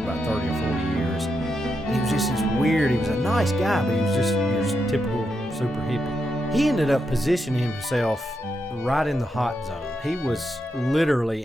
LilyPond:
<<
  \new Staff \with { instrumentName = "Violin" } { \time 4/4 \key d \major \tempo 4 = 131 fis''2 e''2 | a''4 g''4 fis''4 fis''4 | e''2 eis''4 cis''4 | d''2.~ d''8 r8 |
fis''8. b''16 a''8 a''8 g''8. fis''16 e''8 d''16 b'16 | cis''8. d''16 e''8 fis''8 e''4. r8 | }
  \new Staff \with { instrumentName = "Violin" } { \time 4/4 \key d \major dis'4 fis'4 g'4 g'4 | fis'4 e'8 b'2~ b'8~ | b'2. a'8 g'8 | fis'2.~ fis'8 r8 |
d''2 b'2 | a'4 cis''2 cis''4 | }
  \new Staff \with { instrumentName = "Viola" } { \time 4/4 \key d \major b4 dis'8 cis'8 b4 b8 b8 | a8 g8 a4 a8 b8 cis'8 d'8 | b8 b8 e'8 d'8 cis'8 b8 a4 | a2.~ a8 r8 |
r4 a'4 r4 b'4 | r4 g'4 r4 g'4 | }
  \new Staff \with { instrumentName = "Cello" } { \clef bass \time 4/4 \key d \major dis,2 e,4 d,4 | cis,2 d,4 fis,4 | g,2 gis,4 a,4 | d2.~ d8 r8 |
d4 r4 g,4 r4 | a,4 r4 e,4 r4 | }
>>